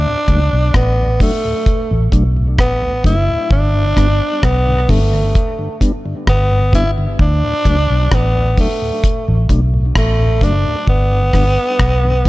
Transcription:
Already playing: tenor saxophone D4
0.07 tonewheel organ D2 A2
0.28 fingered electric bass C#2, tonewheel organ F#3 A3 D4, kick, closed hi-hat
0.53 fingered electric bass B1
0.74 fingered electric bass A1, tenor saxophone B3, kick, cross-stick
1.00 tonewheel organ D2 A2
1.20 tonewheel organ F#3 A3 D4, tenor saxophone A3, kick, open hi-hat
1.45 tonewheel organ D2 A2
1.66 kick, hi-hat pedal
1.91 fingered electric bass A1, tonewheel organ D2 A2
2.12 fingered electric bass B1, tonewheel organ F#3 A3 D4, kick, closed hi-hat
2.37 tonewheel organ D2 A2
2.58 fingered electric bass A1, tenor saxophone B3, kick, cross-stick
2.83 tonewheel organ D2 A2
3.04 fingered electric bass F#1, tonewheel organ F#3 A3 D4, tenor saxophone E4, kick, closed hi-hat
3.29 tonewheel organ D2 A2
3.51 fingered electric bass G1, tenor saxophone D4, kick
3.74 tonewheel organ G2 D3
3.96 fingered electric bass G1, tonewheel organ G3 B3 D4, kick, cross-stick, closed hi-hat
4.43 fingered electric bass B1, tenor saxophone B3, kick, cross-stick
4.67 tonewheel organ G2 D3
4.88 fingered electric bass G1, tonewheel organ G3 B3 D4, tenor saxophone A3, kick, open hi-hat
5.13 tonewheel organ G2 D3
5.35 kick, hi-hat pedal
5.59 tonewheel organ G2 D3
5.81 tonewheel organ G3 B3 D4, kick, closed hi-hat
6.05 tonewheel organ G2 D3
6.27 fingered electric bass G1, tenor saxophone B3, kick, cross-stick
6.51 tonewheel organ G2 D3
6.73 tonewheel organ G3 B3 D4, tenor saxophone E4, kick, closed hi-hat
6.98 tonewheel organ G2 D3
7.19 fingered electric bass D2, tenor saxophone D4, kick
7.44 tonewheel organ D2 A2
7.65 fingered electric bass C#2, tonewheel organ F#3 A3 D4, kick, closed hi-hat
7.90 fingered electric bass B1
8.12 fingered electric bass A1, tenor saxophone B3, kick, cross-stick
8.36 tonewheel organ D2 A2
8.57 tonewheel organ F#3 A3 D4, tenor saxophone A3, kick, open hi-hat
8.82 tonewheel organ D2 A2
9.04 kick, hi-hat pedal
9.28 fingered electric bass A1, tonewheel organ D2 A2
9.49 fingered electric bass B1, tonewheel organ F#3 A3 D4, kick, closed hi-hat
9.74 tonewheel organ D2 A2
9.95 fingered electric bass A1, tenor saxophone A3, kick, cross-stick
10.20 tonewheel organ D2 A2
10.41 fingered electric bass F#1, tonewheel organ F#3 A3 D4, tenor saxophone D4, kick, closed hi-hat
10.66 tonewheel organ D2 A2
10.87 fingered electric bass G1, tenor saxophone B3, kick
11.12 tonewheel organ G2 D3
11.33 fingered electric bass G1, tonewheel organ G3 B3 D4, kick, cross-stick, open hi-hat
11.79 fingered electric bass B1, kick, cross-stick, hi-hat pedal
12.05 tonewheel organ G2 D3

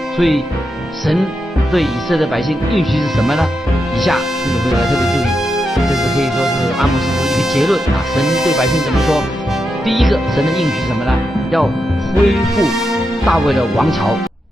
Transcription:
Already playing: timpani C3, trombone section E3 E4, french horn section C4, violin section E4 C5, pipe organ E4 C5 G5, trumpet C5
0.24 cello section C2, double bass section C2, viola section C3 E3
0.50 double bass section C2, cello section C2, viola section E3 G3, french horn section A#3, violin section C#4 A#4, trumpet A#4, taiko
0.77 cello section C2, double bass section C2, viola section C#3 F3
1.02 cello section C2, double bass section C2, viola section E3 G3, french horn section G#3, violin section C4 G#4, trumpet G#4, taiko low-mid
1.55 double bass section C2, cello section C2, viola section E3 G3, french horn section G3, violin section C4 G4, trumpet G4, taiko
1.82 double bass section C2, cello section C2, viola section C#3 F3, taiko low-mid
2.35 double bass section C2, cello section C2, viola section C3 E3
2.61 double bass section C2, cello section C2, viola section E3 G3, french horn section C4, violin section E4 C5, trumpet C5, taiko
2.88 cello section C2, double bass section C2, viola section C#3 F3, taiko low-mid
3.14 double bass section C2, cello section C2, viola section E3 G3, taiko low-mid
3.41 taiko low
3.66 double bass section F1, timpani F2, cello section F2, trombone section F3 G#3, viola section F3 G#3, french horn section C4, pipe organ C4 F4 C5 G#5, violin section F4 C5, trumpet C5, taiko
3.93 double bass section F1, cello section F2, viola section E3 G3, taiko low-mid
4.45 double bass section F1, cello section F2, viola section C3 F3
4.71 double bass section F1, cello section F2, viola section F3 G#3, french horn section F4, violin section G#4 F5, trumpet F5, taiko
4.98 double bass section F1, cello section F2, viola section E3 G3
5.24 double bass section F1, cello section F2, viola section F3 G#3, french horn section G#4, violin section C5 G#5, trumpet G#5, taiko low-mid
5.62 french horn section G4, violin section A#4 G5, trumpet G5
5.77 double bass section F1, cello section F2, viola section F3 G#3, french horn section F4, violin section G#4 F5, trumpet F5, taiko
6.03 double bass section F1, cello section F2, viola section E3 G3, taiko low-mid
6.29 french horn section F4, violin section G#4 F5, trumpet F5
6.56 double bass section F1, cello section F2, viola section C3 F3
6.68 french horn section C#4, violin section F4 C#5, trumpet C#5
6.81 double bass section F1, cello section F2, viola section F3 G#3, french horn section C4, violin section F4 C5, trumpet C5, taiko
7.08 double bass section F1, cello section F2, viola section E3 G3
7.35 double bass section F1, cello section F2, viola section F3 G#3, taiko low-mid
7.86 cello section C2, double bass section C2, trombone section E3 G3, viola section E3 G3, french horn section C4, pipe organ C4 E4 C5 G5, violin section E4 C5, trumpet C5, taiko
8.03 timpani C3
8.10 timpani C3, viola section C#3, taiko low-mid
8.14 cello section C2, double bass section C2, timpani C3, viola section F3
8.25 timpani C3
8.33 timpani C3
8.40 timpani C3
8.55 timpani C3
8.63 timpani C3
8.67 cello section C2, double bass section C2, viola section C3 E3, timpani C3
8.78 timpani C3
8.85 timpani C3
8.93 double bass section C2, cello section C2, timpani C3, viola section E3 G3, french horn section G3, violin section C4 G4, trumpet G4, taiko
9.08 timpani C3
9.15 timpani C3
9.20 double bass section C2, cello section C2, timpani C3, viola section C#3 F3
9.29 timpani C3
9.38 timpani C3
9.45 cello section C2, double bass section C2, timpani C3, viola section E3 G3, french horn section G3, violin section C4 G4, trumpet G4, taiko low-mid
9.52 timpani C3
9.60 timpani C3, violin section C4
9.65 timpani C3, french horn section G#3, violin section G#4, trumpet G#4
9.75 timpani C3
9.81 timpani C3, french horn section A#3, violin section C#4 A#4, trumpet A#4
9.91 timpani C3
9.98 cello section C2, double bass section C2, timpani C3, viola section E3 G3, french horn section C4, violin section E4 C5, trumpet C5, taiko
10.06 timpani C3
10.13 timpani C3
10.21 timpani C3
10.27 double bass section C2, cello section C2, timpani C3, viola section C#3 F3, taiko low-mid
10.37 timpani C3
10.45 timpani C3
10.52 timpani C3
10.59 timpani C3
10.66 timpani C3
10.75 timpani C3
10.81 double bass section C2, cello section C2, timpani C3, viola section C3 E3
10.89 timpani C3
10.97 timpani C3
11.04 double bass section C2, timpani C3
11.08 cello section C2, viola section E3 G3, taiko
11.12 timpani C3
11.20 timpani C3
11.28 timpani C3
11.35 double bass section C2, cello section C2, timpani C3, viola section C#3 F3, taiko high
11.43 timpani C3
11.51 timpani C3
11.58 double bass section C2, timpani C3, viola section E3 G3
11.63 cello section C2, timpani C3, taiko low-mid
11.75 timpani C3
11.82 timpani C3
11.89 timpani C3, taiko low
11.97 timpani C3
12.05 timpani C3
12.15 double bass section F2, trombone section F3 C4, viola section G#3 F4, french horn section A#3, cello section A#3, pipe organ C4 F4 C5 F5, violin section A#4 A#5, trumpet A#4, flute section A#4, taiko
12.43 double bass section F2, viola section G3 E4, taiko low-mid
12.96 double bass section F2, viola section F3 C4
13.21 double bass section F2, viola section G#3 F4, french horn section G#3, cello section G#3, trumpet G#4, flute section G#4, violin section G#4 G#5, taiko
13.48 double bass section F2, viola section G3 E4, taiko rim
13.74 double bass section F2, cello section G3, french horn section G3, viola section G#3 F4, flute section G4, trumpet G4, violin section G4 G5, taiko low-mid
14.01 taiko rim

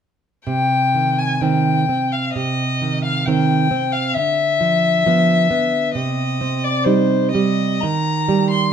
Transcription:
0.47 nylon-string guitar C3, violin G5
0.95 nylon-string guitar D#3
1.19 violin G#5
1.41 nylon-string guitar D#3 C4, violin G5
1.89 nylon-string guitar C4
2.12 violin F5
2.34 nylon-string guitar C3, violin D#5
2.82 nylon-string guitar D#3
3.05 violin F5
3.26 nylon-string guitar D#3 C4, violin G5
3.71 nylon-string guitar C4
3.93 violin F5
4.14 nylon-string guitar D3, violin E5
4.60 nylon-string guitar F3
5.06 nylon-string guitar F3 B3
5.51 nylon-string guitar B3
5.95 nylon-string guitar C3, violin D#5
6.41 nylon-string guitar C4
6.64 violin D5
6.84 nylon-string guitar G3 D#4, violin C5
7.33 nylon-string guitar G3, violin D#5
7.81 nylon-string guitar D#3, violin A#5
8.28 nylon-string guitar G3
8.51 violin C6

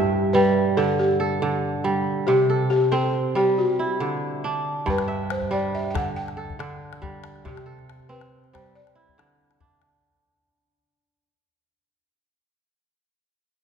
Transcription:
Already playing: kora G2 A3 E5, balafon G4
0.33 kora G3, balafon B4
0.77 kora D3, balafon A4
0.99 balafon G4
1.20 kora A4
1.42 kora D3
1.84 kora G3
2.27 kora C3, balafon G4
2.50 kora A4
2.70 balafon G4
2.92 kora C4, balafon A4
3.35 kora G3, balafon G4
3.58 balafon F#4
3.79 kora E4
4.00 kora D3
4.44 kora D4
4.86 kora G2, balafon B4, calabash thump
4.98 calabash click
5.08 kora E5
5.30 balafon C5, calabash click
5.42 calabash thump
5.51 kora G3, balafon D5
5.75 balafon E5
5.90 balafon G5
5.94 kora D3, balafon F#5, calabash thump, calabash click
6.16 balafon G5
6.28 calabash click
6.37 kora A4, calabash click
6.50 calabash thump
6.59 kora D3, calabash click
6.93 calabash click
7.02 kora G3, calabash thump, calabash click
7.24 calabash click
7.36 calabash click
7.45 kora C3, balafon G4, calabash thump, calabash click
7.57 calabash click
7.66 kora A4
7.79 calabash click
7.90 calabash click
7.99 calabash thump
8.09 kora C4, balafon B4, calabash click
8.21 calabash click
8.44 calabash click
8.53 kora G3, balafon C5, calabash thump, calabash click
8.66 calabash click
8.75 balafon D5, calabash click
8.87 calabash click
8.95 kora E4, calabash click
9.09 calabash thump
9.18 kora D3, calabash click
9.51 calabash click
9.60 kora D4, calabash thump, calabash click
9.72 calabash click
9.82 calabash click

